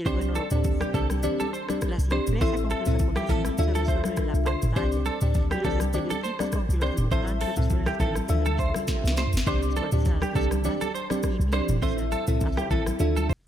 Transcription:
0.06 808-style bass C2, fm electric piano C4 D4 G4 D5, clean electric guitar C5, kick, low conga, shaker
0.21 shaker
0.35 clean electric guitar A4, high conga, shaker
0.50 808-style bass D2, fm electric piano C4 D4 G4 D5, mid tom, shaker
0.64 kick, low conga, shaker
0.81 clean electric guitar G4, cross-stick, high conga, shaker
0.94 808-style bass C2, fm electric piano C4 D4 G4 D5, clean electric guitar A4, kick, low conga, shaker
1.10 cross-stick, high conga, shaker
1.23 fm electric piano C4 D4 G4 D5, low conga, shaker
1.40 clean electric guitar A4, high conga, shaker
1.53 clean electric guitar C5, shaker
1.69 fm electric piano C4 D4 G4 D5, cross-stick, high conga, shaker
1.81 kick, cross-stick, shaker
1.98 808-style bass C2, shaker
2.10 fm electric piano C4 D4 G4 D5, clean electric guitar C5, cross-stick, shaker
2.27 808-style bass E1, mid tom, shaker
2.41 808-style bass A1, fm electric piano C4 E4 A4 E5, clean electric guitar C5, kick, low conga, shaker
2.57 shaker
2.70 clean electric guitar A4, high conga, shaker
2.85 808-style bass C2, fm electric piano C4 E4 A4 E5, mid tom, shaker
2.99 kick, low conga, shaker
3.16 clean electric guitar G4, cross-stick, high conga, shaker
3.29 808-style bass A1, fm electric piano C4 E4 A4 E5, clean electric guitar A4, kick, low conga, shaker
3.45 cross-stick, high conga, shaker
3.58 808-style bass D2, fm electric piano D4 F4 A4 E5, low conga, shaker
3.75 clean electric guitar A4, high conga, shaker
3.88 clean electric guitar C5, kick, shaker
4.04 cross-stick, high conga, shaker
4.17 kick, cross-stick, shaker
4.34 808-style bass C2, shaker
4.46 clean electric guitar C5, cross-stick, shaker
4.62 808-style bass G1, mid tom, shaker
4.76 808-style bass C2, fm electric piano C4 D4 G4 D5, clean electric guitar C5, kick, low conga, shaker
4.92 shaker
5.05 clean electric guitar A4, high conga, shaker
5.21 808-style bass D2, fm electric piano C4 D4 G4 D5, mid tom, shaker
5.34 kick, low conga, shaker
5.51 clean electric guitar G4, cross-stick, high conga, shaker
5.64 808-style bass C2, fm electric piano C4 D4 G4 D5, clean electric guitar A4, kick, low conga, shaker
5.80 cross-stick, high conga, shaker
5.93 fm electric piano C4 D4 G4 D5, low conga, shaker
6.10 clean electric guitar A4, high conga, shaker
6.23 clean electric guitar C5, shaker
6.39 fm electric piano C4 D4 G4 D5, cross-stick, high conga, shaker
6.52 kick, cross-stick, shaker
6.69 808-style bass C2, shaker
6.81 fm electric piano C4 D4 G4 D5, clean electric guitar C5, cross-stick, shaker
6.97 808-style bass E1, mid tom, shaker
7.11 808-style bass A1, fm electric piano C4 E4 A4 E5, clean electric guitar C5, kick, low conga, shaker
7.27 shaker
7.41 clean electric guitar A4, open hi-hat, high conga, shaker
7.56 808-style bass C2, fm electric piano C4 E4 A4 E5, mid tom, shaker
7.70 kick, low conga, shaker
7.86 clean electric guitar G4, cross-stick, high conga, shaker
8.00 808-style bass A1, fm electric piano C4 E4 A4 E5, clean electric guitar A4, kick, low conga, shaker
8.15 cross-stick, high conga, shaker
8.28 808-style bass D2, fm electric piano D4 F4 A4 E5, low conga, shaker
8.46 clean electric guitar A4, high conga, shaker
8.59 clean electric guitar C5, kick, shaker
8.74 cross-stick, high conga, shaker
8.87 kick, snare, shaker
9.04 808-style bass C2, snare, shaker
9.16 clean electric guitar C5, snare, shaker
9.27 floor tom
9.33 808-style bass G1, shaker
9.37 snare
9.47 808-style bass C2, fm electric piano C4 D4 G4 D5, clean electric guitar C5, kick, low conga, shaker
9.62 shaker
9.76 clean electric guitar A4, high conga, shaker
9.92 808-style bass D2, fm electric piano C4 D4 G4 D5, mid tom, shaker
10.05 kick, low conga, shaker
10.22 clean electric guitar G4, cross-stick, high conga, shaker
10.35 808-style bass C2, fm electric piano C4 D4 G4 D5, clean electric guitar A4, kick, low conga, shaker
10.51 cross-stick, high conga, shaker
10.64 fm electric piano C4 D4 G4 D5, low conga, shaker
10.81 clean electric guitar A4, high conga, shaker
10.94 clean electric guitar C5, shaker
11.10 fm electric piano C4 D4 G4 D5, cross-stick, high conga, shaker
11.23 kick, cross-stick, shaker
11.40 808-style bass C2, shaker
11.52 fm electric piano C4 D4 G4 D5, clean electric guitar C5, cross-stick, shaker
11.68 808-style bass E1, mid tom, shaker
11.82 808-style bass A1, fm electric piano C4 E4 A4 E5, clean electric guitar C5, kick, low conga, shaker
11.98 shaker
12.12 clean electric guitar A4, high conga, shaker
12.27 808-style bass C2, fm electric piano C4 E4 A4 E5, mid tom, shaker
12.41 kick, low conga, shaker
12.57 clean electric guitar G4, cross-stick, high conga, shaker
12.70 808-style bass A1, fm electric piano C4 E4 A4 E5, clean electric guitar A4, kick, low conga, shaker
12.86 cross-stick, high conga, shaker
12.99 808-style bass D2, fm electric piano D4 F4 A4 E5, low conga, shaker
13.16 clean electric guitar A4, high conga, shaker
13.29 clean electric guitar C5, kick

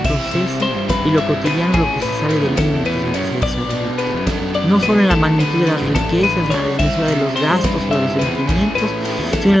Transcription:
0.04 fingered electric bass C3, overdriven electric guitar E3 G3 C4 E4, clean electric guitar E5, kick, crash
0.31 fingered electric bass C3, overdriven electric guitar E3 G3 C4 E4, ride
0.60 overdriven electric guitar E3 G3 C4 E4, clean electric guitar C5, ride
0.75 fingered electric bass G2
0.88 overdriven electric guitar E3 G3 C4 E4, clean electric guitar B4, kick, snare, ride
1.03 fingered electric bass G2
1.16 overdriven electric guitar E3 G3 C4 E4, clean electric guitar E5, ride
1.44 fingered electric bass B2, overdriven electric guitar E3 G3 C4 E4, clean electric guitar B4, ride
1.72 fingered electric bass A2, overdriven electric guitar E3 A3 C#4 E4, clean electric guitar G#4, kick, ride
1.99 overdriven electric guitar E3 A3 C#4 E4, clean electric guitar B4, ride
2.04 fingered electric bass A2
2.28 overdriven electric guitar E3 A3 C#4 E4, ride
2.47 fingered electric bass E2
2.56 overdriven electric guitar E3 A3 C#4 E4, clean electric guitar A4, kick, snare, ride
2.73 fingered electric bass E2
2.85 overdriven electric guitar E3 A3 C#4 E4, clean electric guitar B4, ride
3.14 fingered electric bass F#2, overdriven electric guitar E3 A3 C#4 E4, clean electric guitar C#5, ride
3.41 fingered electric bass B1, overdriven electric guitar B2 F#3 B3 D4, clean electric guitar D5, kick, crash
3.69 overdriven electric guitar B2 F#3 B3 D4, fingered electric bass B2, ride
3.98 overdriven electric guitar B2 F#3 B3 D4, clean electric guitar B4, ride
4.14 fingered electric bass F#2
4.26 overdriven electric guitar B2 F#3 B3 D4, clean electric guitar A4, kick, snare, ride
4.41 fingered electric bass F#2
4.54 overdriven electric guitar B2 F#3 B3 D4, clean electric guitar D5, ride
4.82 fingered electric bass B1, overdriven electric guitar B2 F#3 B3 D4, clean electric guitar B4, ride
5.10 fingered electric bass D2, overdriven electric guitar D3 F#3 A3 D4, clean electric guitar A4, kick, ride
5.39 overdriven electric guitar D3 F#3 A3 D4, fingered electric bass D3, clean electric guitar B4, ride
5.66 overdriven electric guitar D3 F#3 A3 D4, ride
5.81 fingered electric bass A1
5.95 overdriven electric guitar D3 F#3 A3 D4, clean electric guitar A4, kick, snare, ride
6.09 fingered electric bass A1
6.23 overdriven electric guitar D3 F#3 A3 D4, clean electric guitar B4, ride
6.50 fingered electric bass C#2, overdriven electric guitar D3 F#3 A3 D4, clean electric guitar C#5, ride
6.79 fingered electric bass C2, overdriven electric guitar C3 G3 C4 E4, clean electric guitar E5, kick, crash
7.05 overdriven electric guitar C3 G3 C4 E4, fingered electric bass C3, ride
7.35 overdriven electric guitar C3 G3 C4 E4, clean electric guitar C5, ride
7.50 fingered electric bass G2
7.63 overdriven electric guitar C3 G3 C4 E4, clean electric guitar B4, kick, snare, ride
7.80 fingered electric bass G2
7.91 overdriven electric guitar C3 G3 C4 E4, clean electric guitar E5, ride
8.19 fingered electric bass E2, overdriven electric guitar C3 G3 C4 E4, clean electric guitar B4, ride
8.47 fingered electric bass A1, overdriven electric guitar E3 A3 C#4 E4, clean electric guitar G#4, kick, ride
8.75 fingered electric bass A2, overdriven electric guitar E3 A3 C#4 E4, clean electric guitar B4, ride
9.05 overdriven electric guitar E3 A3 C#4 E4, ride
9.18 fingered electric bass E2
9.32 overdriven electric guitar E3 A3 C#4 E4, clean electric guitar A4, kick, snare, ride
9.47 fingered electric bass E2

